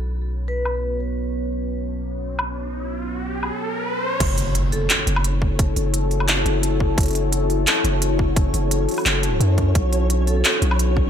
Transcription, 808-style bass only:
X:1
M:4/4
L:1/8
Q:"Swing 16ths" 1/4=173
K:F#m
V:1 name="808-style bass" clef=bass
B,,,8- | B,,,8- | B,,,4 z4 | F,,,4 z F,,,3- |
F,,, F,,,4 F,,,3 | F,,,4 z F,,,3- | F,,, F,,,2 z F,,,2 F,,2 | B,,,4 z B,,,3 |]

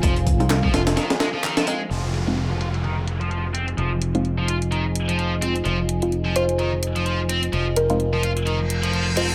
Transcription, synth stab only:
X:1
M:4/4
L:1/16
Q:"Swing 16ths" 1/4=128
K:Fm
V:1 name="Synth stab"
z3 [A,CEF]8- [A,CEF]3 [A,CEF]2 | z3 [A,CEF]12- [A,CEF]- | [A,CEF]3 [A,CEF]8- [A,CEF]3 [A,CEF] z | z3 [A,CEF]12- [A,CEF]- |
[A,CEF]3 [A,CEF]8- [A,CEF]3 [A,CEF] z |]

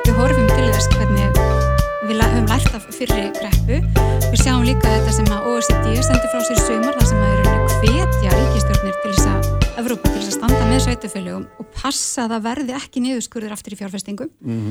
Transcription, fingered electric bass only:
X:1
M:4/4
L:1/8
Q:"Swing 16ths" 1/4=69
K:Am
V:1 name="Fingered electric bass" clef=bass
A,,, G,,, B,,, C,, z G,,, z2 | A,,, G,,, B,,, C,, z G,,, z2 | A,,, G,,, B,,, C,, z G,,, z2 | A,,, z6 z |]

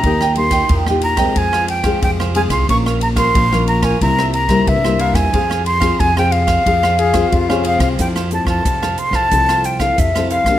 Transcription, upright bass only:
X:1
M:4/4
L:1/16
Q:1/4=90
K:Fm
V:1 name="Upright bass" clef=bass
E,,4 =E,,4 F,,4 F,,3 C,, | B,,,4 B,,,4 C,,4 C,,3 =E,, | F,,4 F,,4 F,,4 F,,3 C,, | [K:F] F,,3 F,, F,,2 z F,, C,,4 F,,3 F,, |]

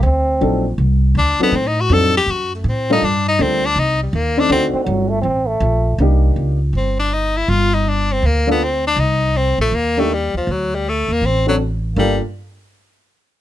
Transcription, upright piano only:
X:1
M:4/4
L:1/8
Q:"Swing" 1/4=161
K:Gm
V:1 name="Upright piano"
z2 [^F,CDEA] z4 [F,CDEA] | z2 [^F,CDEA] z4 [G,B,D=FA] | z2 [G,B,DFA] z4 [A,CDEA] | [A,CDE^F]3 z4 z |
[B,DEG]3 z4 z | z4 z [B,DFA] z2 | z4 z [B,DEG] z2 | z4 z [CD^FA] z2 |
[B,DFA] z6 z |]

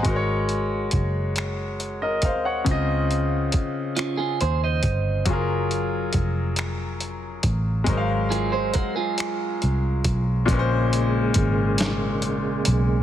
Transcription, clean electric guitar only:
X:1
M:6/8
L:1/16
Q:3/8=46
K:Abmix
V:1 name="Clean electric guitar"
z12 | z6 [DF] [FA] [Ac] [ce]3 | z12 | z2 [FA] [Ac] [GB] [FA]6 z |
[K:Bbm] z12 |]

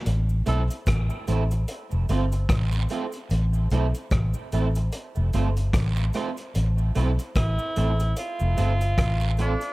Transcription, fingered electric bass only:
X:1
M:4/4
L:1/16
Q:"Swing 16ths" 1/4=74
K:Am
V:1 name="Fingered electric bass" clef=bass
A,,,2 B,,, z A,,, z A,,,2 z F,,, G,,,2 A,,,2 z2 | A,,,2 B,,, z A,,, z A,,,2 z F,,, G,,,2 A,,,2 z2 | A,,,2 B,,, z A,,, z A,,,2 z F,,, G,,,2 A,,,3 z |]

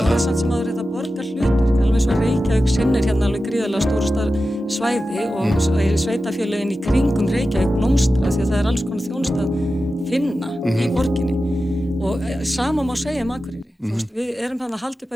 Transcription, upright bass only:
X:1
M:4/4
L:1/16
Q:"Swing 16ths" 1/4=88
K:Db
V:1 name="Upright bass" clef=bass
E,,3 z4 z B,,,4 =A,,,2 =B,,,2 | C,,3 z3 D,,4 z6 | E,,3 z4 z B,,,4 =A,,,2 =B,,,2 | C,,3 z3 D,,4 z6 |
D,,16 |]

